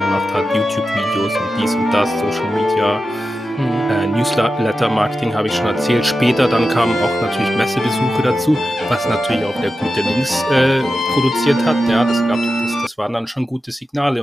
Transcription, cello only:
0.00 0.41 G2 medium
0.46 0.92 A2 medium
0.97 1.42 A2 medium
1.48 1.93 A#2 medium
1.99 2.45 E2 medium
2.51 2.97 A2 medium
3.03 3.51 A2 medium
3.58 4.06 D3 medium
4.12 4.60 D3 medium
4.67 5.16 D3 medium
5.48 5.73 F2 medium
5.75 6.28 D2 medium
6.26 6.77 E2 medium
6.78 7.26 F2 medium
7.27 7.77 G2 medium
7.78 8.28 A2 medium
8.29 8.37 F2 medium
8.54 8.62 F2 medium
8.79 8.87 F2 medium
9.04 9.12 F2 medium
9.30 9.38 E2 medium
9.54 9.62 E2 medium
9.80 9.88 F2 medium
10.05 10.13 F2 medium
10.30 10.38 F2 medium
10.56 10.64 F2 medium
10.82 10.90 F2 medium
11.07 11.15 F2 medium
11.32 12.80 A#2 medium

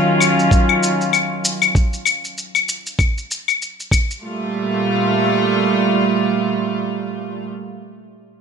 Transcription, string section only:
0.00 1.73 D#3 medium
0.00 1.73 F#3 medium
0.00 1.73 C#4 medium
0.00 1.73 F4 medium
4.22 7.46 A#2 medium
4.22 7.46 G3 medium
4.22 7.46 A3 medium
4.22 7.46 F4 medium

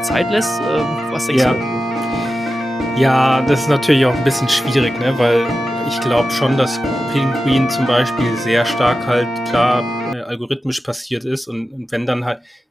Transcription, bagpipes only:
0.00 10.13 A#2 medium
0.00 10.13 A#3 medium
0.09 0.38 F5 loud
0.38 0.42 G5 loud
0.42 0.77 D#5 loud
0.77 0.98 D5 medium
0.98 1.02 F5 medium
1.02 1.09 D#5 medium
1.09 1.40 D5 medium
1.40 1.61 A#4 loud
1.40 1.43 F5 loud
1.61 1.91 G#4 medium
1.91 2.25 G#4 medium
1.91 1.95 A#4 medium
2.25 2.46 A#4 medium
2.25 2.29 C5 medium
2.46 2.51 C5 medium
2.51 2.60 D5 medium
2.60 2.80 C5 medium
2.80 4.10 A#4 medium
4.10 4.28 A#4 loud
4.10 4.14 C5 loud
4.28 4.61 G#4 medium
4.28 4.31 C5 medium
4.61 4.66 A#4 medium
4.66 4.83 G#4 medium
4.83 4.97 A#4 medium
4.97 5.33 C5 medium
4.97 5.01 D5 medium
5.33 5.45 D5 medium
5.45 5.50 F5 loud
5.50 5.67 D5 loud
5.67 5.97 F5 loud
5.97 6.16 D#5 loud
5.97 6.01 G5 loud
6.16 6.42 D5 loud
6.42 6.49 G#5 medium
6.49 6.71 G5 loud
6.71 6.84 G5 medium
6.71 6.75 A5 medium
6.84 7.17 F5 loud
7.17 7.32 D#5 loud
7.32 7.48 F5 loud
7.32 7.35 G5 loud
7.48 7.70 D5 medium
7.48 7.52 D#5 medium
7.70 7.82 F5 loud
7.82 7.86 G5 loud
7.86 8.17 D#5 loud
8.17 8.38 D5 loud
8.17 8.21 F5 loud
8.38 8.66 C5 loud
8.66 8.70 F5 medium
8.70 8.87 D5 medium
8.87 9.50 A#4 medium
9.50 9.54 C5 medium
9.54 9.70 A#4 medium
9.70 10.00 G#4 medium
10.00 10.05 A#4 medium
10.05 10.13 G#4 medium

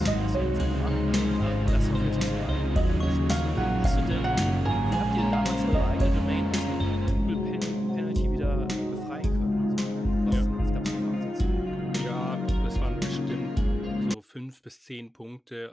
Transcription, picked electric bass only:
0.05 0.31 G#1 medium
0.33 0.58 C2 medium
0.60 1.37 C#2 loud
1.40 2.45 G#1 medium
2.48 2.74 C#2 medium
2.76 3.53 D#2 loud
3.56 4.08 A#1 medium
4.11 4.36 A#1 loud
4.38 4.63 F#1 medium
4.65 4.92 G#1 medium
4.92 5.69 A#1 medium
5.73 6.77 F2 medium
6.81 7.06 F#1 medium

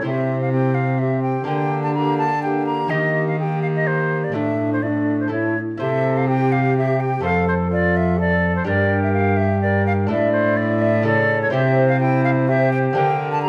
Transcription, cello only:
0.05 1.43 C3 medium
1.47 2.88 D3 medium
2.91 4.30 D#3 medium
4.34 5.57 A2 medium
5.79 7.19 C3 medium
7.23 8.64 F2 medium
8.68 10.11 G2 medium
10.10 11.52 A2 medium
11.53 12.93 C3 medium
12.96 13.49 D3 medium

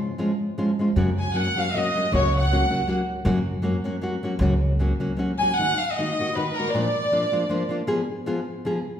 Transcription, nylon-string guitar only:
0.18 0.31 F3 medium
0.18 0.31 G#3 medium
0.18 0.31 C#4 medium
0.18 0.31 F4 medium
0.58 0.70 F3 medium
0.58 0.70 G#3 medium
0.58 0.70 C#4 medium
0.58 0.70 F4 medium
0.79 0.89 F3 medium
0.79 0.89 G#3 medium
0.79 0.90 C#4 medium
0.79 0.90 F4 medium
0.96 1.09 F#2 medium
0.96 1.09 C#3 medium
0.96 1.09 F#3 medium
0.96 1.09 A#3 medium
0.96 1.10 C#4 medium
0.96 1.09 F#4 medium
1.34 1.47 F#3 medium
1.34 1.48 A#3 medium
1.34 1.48 C#4 medium
1.34 1.48 F#4 medium
1.56 1.67 F#3 medium
1.56 1.67 A#3 soft
1.56 1.68 C#4 medium
1.56 1.68 F#4 medium
1.75 1.87 F#3 soft
1.75 1.87 A#3 medium
1.75 1.88 C#4 medium
1.75 1.88 F#4 medium
1.95 2.05 F#3 soft
1.95 2.06 A#3 medium
1.95 2.06 C#4 medium
1.95 2.06 F#4 medium
2.13 2.25 F#2 medium
2.13 2.25 C#3 medium
2.13 2.25 F#3 medium
2.13 2.25 A#3 medium
2.13 2.26 C#4 medium
2.13 2.26 F#4 medium
2.52 2.64 F#3 medium
2.52 2.64 A#3 medium
2.52 2.64 C#4 medium
2.52 2.64 F#4 medium
2.70 2.81 F#3 soft
2.70 2.81 A#3 medium
2.70 2.81 C#4 medium
2.70 2.82 F#4 medium
2.87 3.00 F#3 medium
2.87 3.01 A#3 medium
2.87 3.01 C#4 medium
2.87 3.01 F#4 medium
3.25 3.38 F#2 medium
3.25 3.38 C#3 medium
3.25 3.38 F#3 medium
3.25 3.38 A#3 medium
3.25 3.38 C#4 medium
3.25 3.38 F#4 medium
3.62 3.75 F#3 medium
3.62 3.76 A#3 medium
3.62 3.76 C#4 medium
3.62 3.76 F#4 medium
3.84 3.95 F#3 medium
3.84 3.95 A#3 medium
3.84 3.95 C#4 medium
3.84 3.95 F#4 medium
4.01 4.14 F#3 medium
4.01 4.14 A#3 medium
4.01 4.15 C#4 medium
4.01 4.15 F#4 medium
4.23 4.33 F#3 medium
4.23 4.34 A#3 medium
4.23 4.34 C#4 medium
4.23 4.34 F#4 medium
4.40 4.53 F#2 medium
4.40 4.53 C#3 medium
4.40 4.53 F#3 medium
4.40 4.53 A#3 medium
4.40 4.54 C#4 medium
4.40 4.53 F#4 medium
4.79 4.92 F#3 medium
4.79 4.92 A#3 medium
4.79 4.92 C#4 medium
4.79 4.93 F#4 medium
5.00 5.11 F#3 medium
5.00 5.11 A#3 medium
5.00 5.11 C#4 medium
5.00 5.11 F#4 medium
5.17 5.30 F#3 medium
5.17 5.31 A#3 medium
5.17 5.31 C#4 medium
5.17 5.32 F#4 medium
5.40 5.51 F#3 medium
5.40 5.51 A#3 soft
5.40 5.51 C#4 soft
5.40 5.52 F#4 medium
5.59 5.71 D#3 medium
5.59 5.71 A#3 medium
5.59 5.71 D#4 medium
5.59 5.71 F#4 medium
5.98 6.10 D#3 medium
5.98 6.10 A#3 soft
5.98 6.11 D#4 medium
5.98 6.11 F#4 medium
6.18 6.29 D#3 soft
6.18 6.29 A#3 soft
6.18 6.30 D#4 medium
6.18 6.30 F#4 medium
6.36 6.48 D#3 medium
6.36 6.49 A#3 medium
6.36 6.49 D#4 medium
6.36 6.49 F#4 medium
6.58 6.68 D#3 soft
6.58 6.68 A#3 medium
6.58 6.69 D#4 medium
6.58 6.69 F#4 medium
6.74 6.87 A#2 medium
6.74 6.87 F3 medium
6.74 6.87 A#3 medium
6.74 6.87 D4 medium
6.74 6.87 F4 medium
7.12 7.24 F3 medium
7.12 7.25 A#3 medium
7.12 7.25 D4 medium
7.12 7.25 F4 medium
7.32 7.43 F3 medium
7.32 7.43 A#3 medium
7.32 7.43 D4 medium
7.32 7.44 F4 medium
7.49 7.62 F3 medium
7.49 7.63 A#3 medium
7.49 7.62 D4 medium
7.49 7.63 F4 medium
7.69 7.80 F3 medium
7.69 7.81 A#3 medium
7.69 7.81 D4 medium
7.69 7.82 F4 medium
7.87 8.00 F3 medium
7.87 8.00 B3 medium
7.87 8.00 F4 medium
7.87 8.01 G#4 loud
8.26 8.39 F3 medium
8.26 8.39 B3 medium
8.26 8.39 F4 medium
8.26 8.40 G#4 medium
8.65 8.77 F3 medium
8.65 8.78 B3 medium
8.65 8.78 F4 medium
8.65 8.78 G#4 medium

